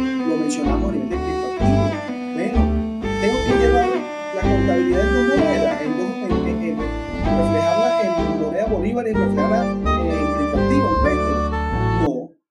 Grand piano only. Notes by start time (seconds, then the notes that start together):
0.65 A1 A2 D3 A3 C4 F#4
1.12 D2 D3
1.60 G1 G2 D3 A3 B3 G4
2.54 D2 D3 A3 B3 G4
3.02 G1 G2
3.31 A1
3.40 A#1
3.45 B1
3.50 C2 C3 E3 G3 C4 G4
4.43 G1 G2 E3 G3 C4 G4
4.91 C2 C3
5.37 D2 C3 D3 G3 A3 D4
6.30 D2 C3 D3 F#3 A3 D4
6.78 A1 A2
7.08 E2
7.13 F2
7.20 F#2
7.26 G1 G2 D3 G3 B3 E4
8.18 D2 D3 G3 B3 E4
8.67 G1 G2
9.13 G1 G2 D3 G3 A#3 G4
9.83 D2 D3 G3 A#3 G4
10.55 G1 G2 D3 G3 A#3 G4
10.85 B1
10.91 C2
10.97 C#2 D3
11.01 D2 F#3 A3 F#4
11.70 A1 A2 D3 F#3 A3
11.75 F#4